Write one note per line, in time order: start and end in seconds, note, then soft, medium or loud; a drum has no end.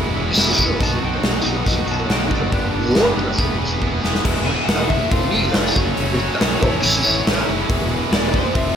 0.00 0.13 E1 medium
0.00 0.15 E2 medium
0.00 0.16 E2 medium
0.00 0.15 B2 medium
0.00 0.15 E3 medium
0.00 0.16 E3 medium
0.00 0.35 F#3 medium
0.00 0.15 G#3 medium
0.00 0.15 B3 medium
0.00 0.13 E4 medium
0.00 0.14 E4 medium
0.00 0.63 F#4 medium
0.00 0.64 G#4 medium
0.00 0.63 E5 medium
0.14 0.34 E1 medium
0.14 0.60 E2 medium
0.14 0.60 B2 medium
0.14 0.36 E3 medium
0.14 0.36 G#3 medium
0.14 0.38 B3 medium
0.14 0.38 E4 medium
0.36 0.55 E1 medium
0.36 0.60 E3 medium
0.36 0.59 F#3 medium
0.36 0.58 G#3 medium
0.36 0.58 B3 medium
0.36 0.57 E4 medium
0.36 snare medium
0.36 open hi-hat soft
0.58 0.77 E1 medium
0.58 0.79 E3 medium
0.58 0.80 G#3 medium
0.58 0.80 B3 medium
0.58 0.79 E4 medium
0.58 kick medium
0.63 0.79 F#3 soft
0.79 0.99 B1 medium
0.79 1.23 B2 medium
0.79 1.20 F#3 medium
0.79 1.50 F#3 medium
0.79 1.04 B3 medium
0.79 1.01 D#4 medium
0.79 1.00 F#4 medium
0.79 1.50 B4 medium
0.79 1.50 D#5 medium
0.79 kick medium
0.79 open hi-hat soft
0.83 1.03 A5 medium
1.01 1.21 B1 medium
1.01 1.22 B3 medium
1.01 1.22 D#4 medium
1.01 1.23 F#4 medium
1.01 1.87 G5 medium
1.21 1.42 B1 medium
1.21 1.44 F#3 medium
1.21 1.45 B3 medium
1.21 1.43 D#4 medium
1.21 1.42 F#4 medium
1.21 snare loud
1.21 open hi-hat soft
1.43 1.64 B1 medium
1.43 1.87 B2 medium
1.43 1.64 F#3 medium
1.43 1.67 B3 medium
1.43 1.66 D#4 medium
1.43 1.67 F#4 medium
1.66 1.85 B1 medium
1.66 1.87 F#3 medium
1.66 1.87 B3 medium
1.66 1.86 D#4 medium
1.66 2.36 F#4 medium
1.66 1.85 F#4 medium
1.66 2.37 B4 medium
1.66 2.37 D#5 medium
1.66 kick medium
1.66 open hi-hat soft
1.86 2.06 B1 medium
1.86 2.32 B2 medium
1.86 2.06 F#3 medium
1.86 2.08 B3 medium
1.86 2.08 D#4 medium
1.86 2.09 F#4 medium
1.91 2.11 A5 medium
2.07 2.28 B1 medium
2.07 2.51 B2 medium
2.07 2.51 F#3 medium
2.07 2.31 B3 medium
2.07 2.29 D#4 medium
2.07 2.27 F#4 medium
2.07 snare medium
2.07 open hi-hat soft
2.12 2.32 G5 medium
2.28 2.50 F#1 medium
2.28 2.52 B3 soft
2.28 2.51 D#4 medium
2.28 2.50 F#4 medium
2.28 kick medium
2.34 2.54 D5 medium
2.50 2.71 G1 medium
2.50 2.95 G2 medium
2.50 2.95 D3 medium
2.50 2.74 G3 medium
2.50 2.73 B3 medium
2.50 2.72 D4 medium
2.50 3.21 G4 medium
2.50 2.71 G4 medium
2.50 3.22 B4 medium
2.50 3.22 D5 medium
2.50 kick medium
2.50 open hi-hat soft
2.54 3.79 B4 medium
2.72 2.93 G1 medium
2.72 2.92 G3 soft
2.72 2.93 B3 medium
2.72 2.94 D4 medium
2.72 2.95 G4 medium
2.93 3.14 G1 medium
2.93 3.16 G3 medium
2.93 3.14 B3 medium
2.93 3.14 D4 medium
2.93 3.14 G4 medium
2.93 snare loud
2.93 open hi-hat soft
3.15 3.36 F#1 medium
3.15 3.37 G2 medium
3.15 3.37 D3 medium
3.15 3.38 G3 medium
3.15 3.37 B3 medium
3.15 3.37 D4 medium
3.15 3.37 G4 medium
3.37 3.57 E1 medium
3.37 3.60 E2 medium
3.37 3.60 B2 medium
3.37 3.59 E3 medium
3.37 3.59 B3 medium
3.37 3.58 E4 medium
3.37 4.08 G#4 medium
3.37 3.58 G#4 medium
3.37 4.08 B4 medium
3.37 4.08 E5 medium
3.37 kick medium
3.37 open hi-hat soft
3.59 3.79 E1 medium
3.59 4.04 E2 medium
3.59 4.04 B2 medium
3.59 3.79 E3 medium
3.59 3.81 B3 medium
3.59 3.82 E4 medium
3.59 3.82 G#4 medium
3.80 4.00 E1 medium
3.80 4.04 E3 medium
3.80 4.03 B3 medium
3.80 4.02 E4 medium
3.80 4.01 G#4 medium
3.80 kick soft
4.02 4.22 E1 medium
4.02 4.22 E2 medium
4.02 4.22 B2 medium
4.02 4.22 E3 medium
4.02 4.23 B3 medium
4.02 4.24 E4 medium
4.02 4.23 G#4 medium
4.02 snare medium
4.15 snare medium
4.23 4.55 E1 medium
4.23 4.44 E2 medium
4.23 4.45 B2 medium
4.23 4.45 E3 loud
4.23 4.46 G#3 medium
4.23 4.47 B3 medium
4.23 4.47 E4 medium
4.23 4.94 G#4 medium
4.23 4.94 B4 medium
4.23 4.94 E5 medium
4.23 kick loud
4.23 crash loud
4.28 4.48 G#4 medium
4.45 4.66 E2 medium
4.45 4.67 B2 medium
4.45 4.67 E3 medium
4.45 4.68 G#3 medium
4.45 4.68 B3 medium
4.45 4.68 E4 medium
4.45 4.70 G#4 medium
4.45 4.65 G#5 medium
4.51 4.68 E2 soft
4.51 4.69 B2 medium
4.65 4.98 E1 medium
4.65 4.88 E2 medium
4.65 4.88 B2 medium
4.65 4.88 E3 medium
4.65 4.89 G#3 medium
4.65 4.89 B3 medium
4.65 4.89 F#5 medium
4.65 snare loud
4.65 open hi-hat medium
4.70 4.90 E4 medium
4.70 4.88 G#4 medium
4.88 5.10 E2 medium
4.88 5.10 B2 medium
4.88 5.10 E3 medium
4.88 5.10 G#3 medium
4.88 5.10 B3 loud
4.88 5.11 E4 medium
4.88 5.11 G#4 medium
4.88 5.09 E5 medium
4.88 kick medium
5.10 5.27 F1 medium
5.10 5.31 F2 medium
5.10 5.32 C3 medium
5.10 5.32 F3 medium
5.10 5.32 A3 loud
5.10 5.33 C4 loud
5.10 5.29 F4 medium
5.10 5.34 F4 medium
5.10 5.29 A4 medium
5.10 5.29 C5 medium
5.10 5.55 F5 loud
5.10 kick loud
5.10 open hi-hat medium
5.32 5.48 F1 medium
5.32 5.53 F2 medium
5.32 5.54 C3 medium
5.32 5.55 F3 medium
5.32 5.55 A3 medium
5.32 5.55 C4 medium
5.32 5.50 F4 medium
5.32 5.56 F4 medium
5.32 5.50 A4 medium
5.32 5.50 C5 medium
5.37 5.78 F3 soft
5.53 5.70 F1 medium
5.53 5.75 F2 medium
5.53 5.75 C3 loud
5.53 5.75 F3 medium
5.53 5.76 A3 loud
5.53 5.76 C4 loud
5.53 5.76 F4 medium
5.53 5.74 A4 medium
5.53 5.76 B4 medium
5.53 5.71 D5 medium
5.53 snare loud
5.53 open hi-hat medium
5.57 5.76 F4 loud
5.66 snare soft
5.71 6.14 C#5 medium
5.76 5.91 F#1 medium
5.76 5.96 F#2 loud
5.76 5.97 C#3 loud
5.76 5.97 F#3 medium
5.76 5.98 A3 loud
5.76 5.98 C#4 loud
5.76 6.45 F#4 medium
5.76 5.99 F#4 loud
5.76 6.44 A4 medium
5.76 6.45 C#5 medium
5.76 kick medium
5.97 6.28 F#1 medium
5.97 6.16 F#2 medium
5.97 6.17 C#3 medium
5.97 6.18 F#3 medium
5.97 6.18 A3 medium
5.97 6.18 C#4 loud
5.97 6.19 F#4 loud
5.97 open hi-hat soft
6.15 6.38 F#2 medium
6.15 6.38 C#3 medium
6.15 6.39 F#3 medium
6.15 7.42 C#5 medium
6.20 6.39 A3 medium
6.20 6.40 C#4 medium
6.20 6.40 F#4 medium
6.39 6.56 B1 medium
6.39 6.60 F#2 medium
6.39 6.59 C#3 medium
6.39 6.60 F#3 medium
6.39 6.60 A3 medium
6.39 6.60 C#4 medium
6.39 6.61 F#4 medium
6.39 snare loud
6.39 open hi-hat medium
6.60 6.77 A1 medium
6.60 6.80 A2 medium
6.60 6.82 E3 medium
6.60 6.82 A3 medium
6.60 6.83 C#4 loud
6.60 6.83 E4 loud
6.60 6.96 E4 medium
6.60 6.97 A4 medium
6.60 6.97 C#5 medium
6.60 kick loud
6.66 6.85 A3 soft
6.82 6.99 A1 loud
6.82 7.02 A2 medium
6.82 7.04 E3 medium
6.82 7.04 A3 medium
6.82 7.05 C#4 medium
6.82 7.05 E4 medium
6.82 open hi-hat medium
6.89 7.04 E4 medium
7.04 7.21 A1 medium
7.04 7.25 A2 medium
7.04 7.25 E3 medium
7.04 7.26 A3 medium
7.04 7.26 C#4 medium
7.04 7.22 E4 medium
7.04 7.27 E4 medium
7.04 7.22 A4 medium
7.04 7.22 C#5 loud
7.04 7.15 A5 medium
7.17 7.26 F#5 medium
7.26 7.42 A1 loud
7.26 7.46 A2 loud
7.26 7.47 E3 loud
7.26 7.48 A3 loud
7.26 7.47 C#4 loud
7.26 7.61 E4 medium
7.26 7.48 E4 loud
7.26 7.61 A4 medium
7.26 7.61 B4 loud
7.26 7.66 E5 medium
7.26 snare loud
7.26 open hi-hat medium
7.38 snare soft
7.47 7.63 F#1 medium
7.47 7.67 A2 medium
7.47 7.68 E3 loud
7.47 7.68 A3 medium
7.47 7.68 C#4 medium
7.47 7.68 E4 medium
7.68 7.99 E1 medium
7.68 7.88 E2 medium
7.68 7.89 B2 medium
7.68 7.90 E3 loud
7.68 7.90 G#3 loud
7.68 7.91 B3 loud
7.68 8.38 E4 medium
7.68 7.91 E4 loud
7.68 8.38 G#4 medium
7.68 8.38 B4 loud
7.68 kick medium
7.68 open hi-hat medium
7.90 8.10 E2 medium
7.90 8.11 B2 medium
7.90 8.11 E3 medium
7.90 8.11 G#3 medium
7.90 8.12 B3 medium
7.90 8.12 E4 medium
7.94 8.11 E2 medium
8.11 8.42 E1 medium
8.11 8.31 E2 medium
8.11 8.32 B2 medium
8.11 8.32 E3 medium
8.11 8.32 G#3 medium
8.11 8.33 B3 medium
8.11 8.34 E4 medium
8.11 8.35 D5 medium
8.11 snare loud
8.11 open hi-hat medium
8.32 8.53 E2 medium
8.32 8.53 B2 medium
8.32 8.53 E3 medium
8.32 8.54 G#3 loud
8.32 8.54 B3 loud
8.32 8.54 E4 loud
8.32 8.57 C5 medium
8.32 kick medium
8.53 8.70 F1 medium
8.53 8.73 F2 loud
8.53 8.74 C3 medium
8.53 8.74 F3 loud
8.53 8.74 A3 loud
8.53 8.75 C4 loud
8.53 8.75 F4 loud
8.53 8.73 F4 medium
8.53 8.72 A4 medium
8.53 8.73 C5 medium
8.53 8.75 E5 medium
8.53 kick loud
8.53 open hi-hat medium